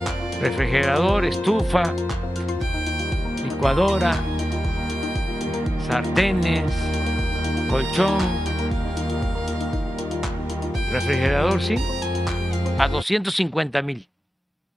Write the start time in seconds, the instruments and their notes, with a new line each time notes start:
Already playing: double bass section F2, string quartet A#2 F4, grand piano F3 C4 F4 A#4
0.05 string quartet C5, synth arpeggio sound C5, violin D5, kick, clap, closed hi-hat
0.20 grand piano F4, synth arpeggio sound F5
0.32 grand piano F3, closed hi-hat
0.45 synth arpeggio sound F4, grand piano A#4, closed hi-hat
0.51 violin D5
0.58 grand piano F3, synth arpeggio sound F4, violin C5, kick, closed hi-hat
0.71 grand piano C4, synth arpeggio sound A#4
0.83 grand piano F3, synth arpeggio sound C5, closed hi-hat
0.96 grand piano F4, synth arpeggio sound F5, closed hi-hat
1.09 grand piano F3, kick, closed hi-hat
1.21 synth arpeggio sound F4, grand piano A#4
1.34 grand piano F3, synth arpeggio sound F4, closed hi-hat
1.46 grand piano C4, synth arpeggio sound A#4, closed hi-hat
1.59 grand piano F3, synth arpeggio sound C5, kick, closed hi-hat
1.72 grand piano F4, synth arpeggio sound F5
1.85 grand piano F3, closed hi-hat
1.98 synth arpeggio sound F4, grand piano A#4, closed hi-hat
2.10 grand piano F3, synth arpeggio sound C6, kick, clap, closed hi-hat
2.23 grand piano C4, synth arpeggio sound F5
2.36 grand piano F3, synth arpeggio sound F6, closed hi-hat
2.48 grand piano F4, synth arpeggio sound C6, closed hi-hat
2.61 double bass section D#2, grand piano D#3, string quartet D#3, violin G5, kick, closed hi-hat
2.69 string quartet A#3
2.73 grand piano D#4, synth arpeggio sound D#4, string quartet F4
2.86 grand piano D#3, synth arpeggio sound D#4, string quartet A#4, closed hi-hat
2.99 grand piano G3, synth arpeggio sound F4, closed hi-hat
3.12 grand piano D#3, synth arpeggio sound G4, kick, closed hi-hat
3.25 grand piano A#3, synth arpeggio sound A#4
3.37 grand piano D#3, closed hi-hat
3.50 synth arpeggio sound D#4, grand piano D#4, closed hi-hat
3.63 grand piano D#3, synth arpeggio sound D#4, violin C6, kick, closed hi-hat
3.76 grand piano G3, synth arpeggio sound F4
3.88 grand piano D#3, synth arpeggio sound G4, violin A#5, closed hi-hat
4.01 grand piano A#3, synth arpeggio sound A#4, closed hi-hat
4.13 violin G#5, kick, clap, closed hi-hat
4.26 grand piano D#4, synth arpeggio sound D#4
4.39 grand piano D#3, synth arpeggio sound D#4, violin G5, closed hi-hat
4.52 grand piano G3, synth arpeggio sound F4, closed hi-hat
4.65 grand piano D#3, synth arpeggio sound G4, kick, closed hi-hat
4.77 grand piano A#3, synth arpeggio sound A#4
4.90 grand piano D#3, closed hi-hat
5.03 grand piano D#4, synth arpeggio sound D#4, closed hi-hat
5.15 grand piano D#3, synth arpeggio sound D#4, kick, closed hi-hat
5.28 grand piano G3, synth arpeggio sound F4
5.41 grand piano D#3, synth arpeggio sound G4, closed hi-hat
5.54 grand piano A#3, synth arpeggio sound A#4, closed hi-hat
5.66 grand piano D#3, kick, closed hi-hat
5.79 synth arpeggio sound D#4, grand piano D#4
5.92 grand piano D#3, synth arpeggio sound D#4, closed hi-hat
6.04 grand piano G3, synth arpeggio sound F4, closed hi-hat
6.17 grand piano D#3, synth arpeggio sound G4, kick, clap, closed hi-hat
6.30 grand piano A#3, synth arpeggio sound A#4
6.43 grand piano D#3, closed hi-hat
6.55 grand piano D#4, synth arpeggio sound D#4, closed hi-hat
6.68 grand piano D#3, synth arpeggio sound D#4, violin G5, kick, closed hi-hat
6.81 grand piano G3, synth arpeggio sound F4
6.93 grand piano D#3, synth arpeggio sound G4, closed hi-hat
7.06 grand piano A#3, synth arpeggio sound A#4, closed hi-hat
7.19 grand piano D#3, kick, closed hi-hat
7.32 grand piano D#4, synth arpeggio sound D#4
7.44 grand piano D#3, synth arpeggio sound D#4, closed hi-hat
7.57 grand piano G3, synth arpeggio sound F4, closed hi-hat
7.70 grand piano D#3, synth arpeggio sound G4, violin A#5, kick, closed hi-hat
7.83 grand piano A#3, synth arpeggio sound A#4
7.95 grand piano D#3, closed hi-hat
8.08 synth arpeggio sound D#4, grand piano D#4, violin G#5, closed hi-hat
8.21 grand piano D#3, synth arpeggio sound D#4, kick, clap, closed hi-hat
8.34 grand piano G3, synth arpeggio sound F4
8.46 grand piano D#3, synth arpeggio sound G4, violin G5, closed hi-hat
8.59 grand piano A#3, synth arpeggio sound A#4, closed hi-hat
8.71 grand piano D#3, violin F5, kick, closed hi-hat
8.85 grand piano D#4, synth arpeggio sound D#4
8.97 grand piano D#3, synth arpeggio sound D#4, closed hi-hat
9.10 grand piano G3, synth arpeggio sound F4, closed hi-hat
9.22 grand piano D#3, synth arpeggio sound G4, kick, closed hi-hat
9.35 grand piano A#3, synth arpeggio sound A#4
9.48 grand piano D#3, closed hi-hat
9.61 synth arpeggio sound D#4, grand piano D#4, closed hi-hat
9.73 grand piano D#3, synth arpeggio sound D#4, kick, closed hi-hat
9.86 grand piano G3, synth arpeggio sound F4
9.99 grand piano F4, synth arpeggio sound A#4, closed hi-hat
10.11 grand piano G3, synth arpeggio sound F4, closed hi-hat
10.24 grand piano G3, kick, clap, closed hi-hat
10.37 grand piano G3, synth arpeggio sound D#4
10.50 grand piano D#3, synth arpeggio sound A#4, closed hi-hat
10.62 grand piano F3, synth arpeggio sound D#4, closed hi-hat
10.75 double bass section F2, grand piano F3, string quartet F3, synth arpeggio sound F4, violin G5, kick, closed hi-hat
10.88 grand piano G#3, synth arpeggio sound G4
10.98 grand piano F3, string quartet C4, synth arpeggio sound G#4, closed hi-hat
11.13 grand piano C4, synth arpeggio sound C5, closed hi-hat
11.26 grand piano F3, kick, closed hi-hat
11.38 synth arpeggio sound F4, grand piano F4
11.51 grand piano F3, synth arpeggio sound F4, closed hi-hat
11.64 grand piano G#3, synth arpeggio sound G4, closed hi-hat
11.76 grand piano F3, synth arpeggio sound G#4, violin A#5, kick, closed hi-hat
11.86 grand piano C4, string quartet G#4, synth arpeggio sound C5
12.02 grand piano F3, violin G#5, closed hi-hat
12.14 synth arpeggio sound F4, grand piano F4, closed hi-hat
12.27 grand piano F3, synth arpeggio sound F4, violin G5, kick, clap, closed hi-hat
12.40 grand piano G#3, synth arpeggio sound G4
12.52 grand piano F3, synth arpeggio sound G#4, violin F5, closed hi-hat
12.65 grand piano C4, synth arpeggio sound C5, closed hi-hat
12.78 grand piano F3, kick, closed hi-hat
12.91 synth arpeggio sound F4, grand piano F4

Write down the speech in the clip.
refrigerador, estufa, licuadora, sartenes, colchón, refrigerador, sí, a 250 mil.